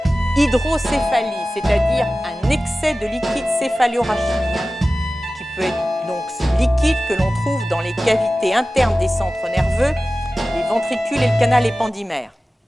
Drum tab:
HH |x--x--x--|x--x-----|x--x--x--|x--x--x--|
SD |---o--o--|---o--ooo|---o--o--|---o--o--|
BD |o--------|o--------|o--------|o--------|

HH |x--x--x--|
SD |---o--o--|
BD |o--------|